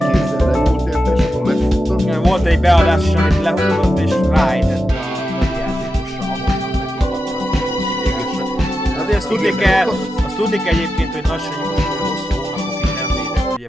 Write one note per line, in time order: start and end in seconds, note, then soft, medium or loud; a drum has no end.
0.00 0.63 C3 medium
0.00 0.65 F#3 medium
0.00 0.69 F#3 medium
0.00 0.69 C4 soft
0.00 2.74 D4 medium
0.00 0.68 E4 medium
0.00 0.41 C5 medium
0.00 0.69 D5 loud
0.00 0.69 E5 loud
0.00 closed hi-hat soft
0.14 0.24 D3 loud
0.14 kick loud
0.14 snare loud
0.14 muted conga soft
0.14 high conga medium
0.27 closed hi-hat medium
0.40 0.51 D2 loud
0.40 0.54 C5 medium
0.40 kick medium
0.40 closed hi-hat medium
0.40 low conga medium
0.54 0.64 A#1 medium
0.54 0.94 A4 medium
0.54 closed hi-hat medium
0.66 0.87 B1 loud
0.66 2.76 B2 medium
0.66 2.75 A3 medium
0.66 kick loud
0.66 closed hi-hat medium
0.66 muted conga soft
0.66 low conga medium
0.79 closed hi-hat soft
0.92 1.15 B1 medium
0.92 1.08 A4 medium
0.92 closed hi-hat medium
1.05 1.82 B4 medium
1.05 closed hi-hat soft
1.05 high conga medium
1.19 muted picked electric bass stroke medium
1.19 kick loud
1.19 snare loud
1.19 muted conga soft
1.32 1.43 B2 loud
1.32 closed hi-hat soft
1.45 2.21 A3 medium
1.45 2.21 D4 medium
1.45 2.22 F#4 medium
1.45 open hi-hat medium
1.45 high conga medium
1.45 low conga medium
1.58 1.70 B1 loud
1.58 snare soft
1.58 closed hi-hat soft
1.71 kick loud
1.71 closed hi-hat medium
1.71 muted conga soft
1.85 1.96 B1 loud
1.85 closed hi-hat medium
1.98 2.20 B2 medium
1.98 closed hi-hat medium
1.98 muted conga soft
1.98 high conga medium
2.13 closed hi-hat soft
2.24 kick loud
2.24 snare loud
2.24 muted conga soft
2.24 high conga medium
2.38 2.49 B1 loud
2.38 closed hi-hat medium
2.51 2.62 D2 loud
2.51 kick medium
2.51 closed hi-hat medium
2.51 low conga medium
2.65 2.78 D#2 medium
2.65 closed hi-hat medium
2.77 2.99 E2 loud
2.77 3.83 D3 medium
2.77 3.13 G3 medium
2.77 2.86 G3 medium
2.77 3.83 G3 medium
2.77 3.14 D4 medium
2.77 2.86 E4 medium
2.77 3.83 E4 medium
2.77 3.14 F#4 medium
2.77 2.86 B4 loud
2.77 kick loud
2.77 closed hi-hat medium
2.77 muted conga soft
2.77 low conga medium
2.91 closed hi-hat medium
3.04 3.35 E2 medium
3.04 closed hi-hat medium
3.04 muted conga soft
3.17 3.26 G3 medium
3.17 3.26 E4 medium
3.17 3.26 B4 medium
3.17 closed hi-hat soft
3.17 high conga medium
3.31 3.56 D5 medium
3.31 kick loud
3.31 snare loud
3.31 muted conga soft
3.44 closed hi-hat soft
3.57 3.78 G2 medium
3.57 3.74 G3 medium
3.57 3.74 E4 medium
3.57 3.74 B4 loud
3.57 3.64 B4 medium
3.57 closed hi-hat medium
3.57 high conga medium
3.57 low conga medium
3.70 4.12 A4 loud
3.70 snare soft
3.70 closed hi-hat soft
3.83 4.88 C3 medium
3.83 3.94 D3 loud
3.83 4.88 F#3 medium
3.83 4.59 F#3 medium
3.83 4.60 C4 medium
3.83 4.88 D4 medium
3.83 4.60 E4 medium
3.83 kick loud
3.83 closed hi-hat loud
3.97 4.07 F#2 medium
3.97 closed hi-hat medium
4.10 4.38 C5 loud
4.10 closed hi-hat medium
4.10 muted conga soft
4.10 high conga medium
4.23 4.33 D2 medium
4.23 closed hi-hat soft
4.36 4.47 A1 medium
4.36 4.86 E5 loud
4.36 kick loud
4.36 snare loud
4.36 high conga medium
4.49 closed hi-hat medium
4.62 4.73 G1 loud
4.62 kick medium
4.62 open hi-hat medium
4.62 muted conga soft
4.62 low conga medium
4.77 4.87 G#1 medium
4.77 closed hi-hat medium
4.89 6.99 C3 medium
4.89 6.99 A3 medium
4.89 5.94 E4 medium
4.89 6.99 G4 medium
4.89 5.94 E5 medium
4.89 kick loud
4.89 crash medium
5.03 closed hi-hat soft
5.15 closed hi-hat medium
5.15 muted conga soft
5.28 closed hi-hat soft
5.28 high conga medium
5.42 kick loud
5.42 snare loud
5.42 muted conga soft
5.55 closed hi-hat soft
5.67 open hi-hat medium
5.67 muted conga soft
5.67 high conga medium
5.67 low conga medium
5.81 snare soft
5.81 closed hi-hat soft
5.94 6.98 G4 medium
5.94 6.98 G5 medium
5.94 kick medium
5.94 closed hi-hat medium
6.08 closed hi-hat soft
6.21 closed hi-hat medium
6.21 high conga medium
6.35 closed hi-hat soft
6.48 kick loud
6.48 snare medium
6.48 muted conga soft
6.48 high conga medium
6.60 closed hi-hat soft
6.74 kick medium
6.74 closed hi-hat medium
6.74 muted conga soft
6.74 low conga medium
6.88 closed hi-hat soft
7.00 11.21 D3 medium
7.00 9.11 C4 medium
7.00 9.11 F#4 medium
7.00 8.56 B4 medium
7.00 8.57 B5 medium
7.00 kick loud
7.00 closed hi-hat medium
7.00 muted conga soft
7.15 closed hi-hat soft
7.26 closed hi-hat medium
7.26 muted conga soft
7.40 closed hi-hat soft
7.40 high conga medium
7.53 kick loud
7.53 snare loud
7.66 closed hi-hat soft
7.78 open hi-hat medium
7.78 muted conga soft
7.78 high conga medium
7.78 low conga medium
7.92 closed hi-hat soft
8.06 kick medium
8.06 closed hi-hat medium
8.06 muted conga soft
8.19 closed hi-hat medium
8.33 closed hi-hat medium
8.33 high conga medium
8.46 closed hi-hat soft
8.59 9.12 A4 medium
8.59 9.12 A5 medium
8.59 kick medium
8.59 snare medium
8.59 muted conga soft
8.59 high conga medium
8.72 closed hi-hat soft
8.85 kick medium
8.85 closed hi-hat medium
8.85 muted conga soft
8.85 low conga medium
8.99 closed hi-hat soft
9.12 11.22 B3 medium
9.12 11.22 A4 medium
9.12 10.17 B4 medium
9.12 10.17 B5 medium
9.12 kick loud
9.12 closed hi-hat medium
9.26 closed hi-hat soft
9.39 closed hi-hat medium
9.39 muted conga soft
9.51 closed hi-hat soft
9.51 high conga medium
9.66 kick loud
9.66 snare loud
9.78 closed hi-hat soft
9.91 open hi-hat medium
9.91 muted conga soft
9.91 high conga medium
9.91 low conga medium
10.04 closed hi-hat soft
10.18 11.22 A4 medium
10.18 11.22 A5 medium
10.18 kick loud
10.18 closed hi-hat medium
10.18 muted conga soft
10.31 closed hi-hat medium
10.46 closed hi-hat medium
10.46 high conga medium
10.60 closed hi-hat soft
10.72 kick loud
10.72 snare medium
10.72 muted conga soft
10.72 high conga medium
10.85 closed hi-hat soft
10.98 kick medium
10.98 closed hi-hat medium
10.98 low conga medium
11.13 closed hi-hat soft
11.24 13.34 E3 medium
11.24 13.34 D4 medium
11.24 13.34 G4 medium
11.24 12.55 B4 medium
11.24 12.55 B5 medium
11.24 kick loud
11.24 closed hi-hat medium
11.24 muted conga soft
11.24 low conga medium
11.39 closed hi-hat soft
11.52 closed hi-hat medium
11.64 closed hi-hat soft
11.64 high conga medium
11.78 kick loud
11.78 snare loud
11.78 muted conga soft
11.91 closed hi-hat soft
12.02 closed hi-hat medium
12.02 muted conga soft
12.02 high conga medium
12.02 low conga medium
12.17 closed hi-hat soft
12.30 kick medium
12.30 closed hi-hat medium
12.30 muted conga soft
12.45 closed hi-hat medium
12.56 13.34 D5 medium
12.56 13.35 D6 medium
12.56 closed hi-hat medium
12.56 high conga medium
12.72 closed hi-hat soft
12.83 kick loud
12.83 snare medium
12.83 high conga medium
12.97 closed hi-hat soft
13.10 kick medium
13.10 open hi-hat medium
13.10 low conga medium
13.25 closed hi-hat soft
13.36 13.57 G3 medium
13.36 13.57 C4 medium
13.36 13.57 A4 medium
13.36 13.57 C5 medium
13.36 13.57 C6 medium
13.36 kick loud
13.36 closed hi-hat medium
13.51 closed hi-hat soft